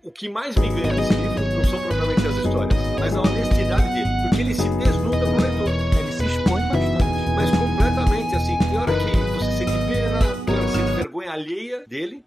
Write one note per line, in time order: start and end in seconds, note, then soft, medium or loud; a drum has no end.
0.56 0.76 G#1 medium
0.56 0.86 F#3 medium
0.56 2.70 F#3 medium
0.56 0.86 B3 medium
0.56 0.86 D#4 medium
0.56 0.86 G#4 medium
0.56 kick medium
0.56 closed hi-hat medium
0.70 closed hi-hat medium
0.84 1.03 G#1 medium
0.84 1.37 B3 medium
0.84 0.91 D#5 medium
0.84 closed hi-hat medium
0.91 0.98 C#5 medium
0.96 1.75 F#3 medium
0.96 1.75 B3 medium
0.96 1.75 D#4 medium
0.96 1.75 G#4 medium
0.96 1.37 D#5 loud
0.96 closed hi-hat medium
1.10 1.30 G#1 medium
1.10 1.90 D#4 medium
1.10 snare loud
1.24 closed hi-hat soft
1.37 1.66 G#1 medium
1.37 2.17 B3 medium
1.37 1.87 C#5 medium
1.37 closed hi-hat medium
1.51 closed hi-hat soft
1.64 3.78 G#4 medium
1.64 kick medium
1.64 closed hi-hat medium
1.77 closed hi-hat medium
1.91 2.10 G#1 medium
1.91 2.44 D#4 medium
1.91 2.41 B4 medium
1.91 closed hi-hat medium
2.04 closed hi-hat soft
2.17 2.37 G#1 medium
2.17 2.98 B3 medium
2.17 snare medium
2.31 closed hi-hat medium
2.44 2.64 F#1 medium
2.44 2.64 F#3 medium
2.44 2.64 B3 medium
2.44 2.64 D#4 medium
2.44 3.25 D#4 medium
2.44 2.64 G#4 medium
2.44 closed hi-hat medium
2.57 closed hi-hat soft
2.71 2.90 G#1 loud
2.71 3.00 F#3 medium
2.71 4.85 F#3 medium
2.71 3.00 B3 medium
2.71 3.01 D#4 medium
2.71 3.01 G#4 medium
2.71 2.96 D#5 medium
2.71 kick loud
2.71 closed hi-hat medium
2.84 closed hi-hat medium
2.98 3.17 G#1 loud
2.98 3.51 B3 medium
2.98 3.05 C#5 medium
2.98 closed hi-hat medium
3.11 3.89 F#3 medium
3.11 3.89 B3 medium
3.11 3.90 D#4 medium
3.11 3.90 G#4 medium
3.11 closed hi-hat medium
3.24 3.44 G#1 loud
3.24 4.04 D#4 medium
3.24 3.50 D#5 medium
3.24 snare loud
3.38 closed hi-hat soft
3.51 3.80 G#1 medium
3.51 4.31 B3 medium
3.51 3.79 D#5 medium
3.51 kick medium
3.51 closed hi-hat medium
3.65 closed hi-hat soft
3.78 5.92 G#4 medium
3.78 4.29 F#5 medium
3.78 kick medium
3.78 closed hi-hat medium
3.91 closed hi-hat soft
4.05 4.24 G#1 loud
4.05 4.58 D#4 medium
4.05 closed hi-hat medium
4.19 closed hi-hat soft
4.32 4.51 G#1 medium
4.32 4.85 B3 medium
4.32 snare medium
4.45 closed hi-hat medium
4.58 4.78 F#1 medium
4.58 4.78 F#3 medium
4.58 4.78 B3 medium
4.58 5.38 D#4 medium
4.58 4.78 D#4 medium
4.58 4.78 G#4 medium
4.58 closed hi-hat medium
4.72 closed hi-hat soft
4.85 5.05 E1 loud
4.85 5.15 E3 medium
4.85 5.11 B3 medium
4.85 5.15 B3 medium
4.85 5.15 D#4 medium
4.85 5.15 G#4 medium
4.85 kick loud
4.85 closed hi-hat medium
4.99 closed hi-hat medium
5.12 5.31 E1 loud
5.12 5.65 B3 medium
5.12 5.68 D#5 medium
5.12 closed hi-hat medium
5.25 6.04 E3 medium
5.25 6.04 B3 medium
5.25 6.04 D#4 medium
5.25 5.33 G#4 medium
5.25 closed hi-hat medium
5.33 6.08 A#4 medium
5.39 5.58 E1 medium
5.39 6.19 D#4 medium
5.39 snare loud
5.52 closed hi-hat soft
5.66 5.95 E1 medium
5.66 6.46 B3 medium
5.66 6.16 C#5 medium
5.66 closed hi-hat medium
5.79 closed hi-hat soft
5.92 8.07 G#4 medium
5.92 kick medium
5.92 closed hi-hat medium
6.06 closed hi-hat medium
6.19 6.39 E1 medium
6.19 6.73 D#4 medium
6.19 6.47 B4 medium
6.19 closed hi-hat medium
6.33 closed hi-hat soft
6.46 6.65 E1 loud
6.46 6.99 B3 medium
6.46 6.74 F#5 loud
6.46 snare medium
6.59 closed hi-hat medium
6.72 6.92 F#1 medium
6.72 6.92 E3 medium
6.72 6.92 B3 medium
6.72 7.53 D#4 medium
6.72 6.93 D#4 medium
6.72 6.93 F#4 medium
6.72 7.01 E5 medium
6.72 closed hi-hat medium
6.86 closed hi-hat soft
6.99 7.19 E1 medium
6.99 7.29 E3 medium
6.99 7.26 B3 medium
6.99 7.29 B3 medium
6.99 7.29 D#4 medium
6.99 7.29 G#4 medium
6.99 8.84 G#5 medium
6.99 kick loud
6.99 closed hi-hat medium
7.13 closed hi-hat medium
7.26 7.46 E1 loud
7.26 7.80 B3 medium
7.26 closed hi-hat medium
7.39 8.18 E3 medium
7.39 8.18 B3 medium
7.39 8.18 D#4 medium
7.39 8.18 G#4 medium
7.39 closed hi-hat medium
7.53 7.73 E1 medium
7.53 8.33 D#4 medium
7.53 snare loud
7.67 closed hi-hat soft
7.80 8.09 E1 medium
7.80 8.60 B3 medium
7.80 kick medium
7.80 closed hi-hat medium
7.93 closed hi-hat soft
8.07 9.14 G#4 medium
8.07 kick medium
8.07 closed hi-hat medium
8.20 closed hi-hat medium
8.33 8.53 E1 medium
8.33 8.87 D#4 medium
8.33 closed hi-hat medium
8.47 closed hi-hat soft
8.60 8.80 E1 medium
8.60 9.40 B3 medium
8.60 snare medium
8.74 closed hi-hat medium
8.87 9.06 F#1 medium
8.87 9.06 E3 medium
8.87 9.07 B3 medium
8.87 9.68 D#4 medium
8.87 9.07 D#4 medium
8.87 9.07 A#4 medium
8.87 9.13 B4 medium
8.87 closed hi-hat medium
9.00 closed hi-hat soft
9.14 9.33 G#1 medium
9.14 9.92 F#3 medium
9.14 11.05 F#3 medium
9.14 9.92 B3 medium
9.14 11.05 B3 medium
9.14 9.92 D#4 medium
9.14 11.05 G#4 medium
9.14 10.21 G#4 medium
9.14 9.93 G#4 medium
9.14 9.40 B4 medium
9.14 11.05 F#5 medium
9.14 11.05 D#6 medium
9.14 kick loud
9.14 closed hi-hat medium
9.27 closed hi-hat medium
9.40 9.60 G#1 medium
9.40 9.94 B3 medium
9.40 10.24 D#5 medium
9.40 closed hi-hat medium
9.54 closed hi-hat medium
9.67 9.87 G#1 medium
9.67 10.74 D#4 medium
9.67 cross-stick loud
9.67 closed hi-hat medium
9.81 closed hi-hat soft
9.94 10.23 G#1 medium
9.94 10.48 B3 medium
9.94 closed hi-hat medium
10.07 closed hi-hat soft
10.21 11.05 G#4 medium
10.21 10.29 B4 medium
10.21 kick medium
10.21 closed hi-hat medium
10.34 closed hi-hat medium
10.47 10.67 G#1 medium
10.47 11.05 F#3 medium
10.47 11.05 B3 medium
10.47 11.01 B3 medium
10.47 11.05 D#4 medium
10.47 11.05 A#4 medium
10.47 10.98 C#5 medium
10.47 closed hi-hat medium
10.61 closed hi-hat soft
10.74 10.94 G#1 medium
10.74 11.05 D#4 medium
10.74 cross-stick medium
10.74 closed hi-hat medium
10.88 closed hi-hat soft
11.01 11.05 F#1 medium
11.01 11.05 B3 medium
11.01 closed hi-hat medium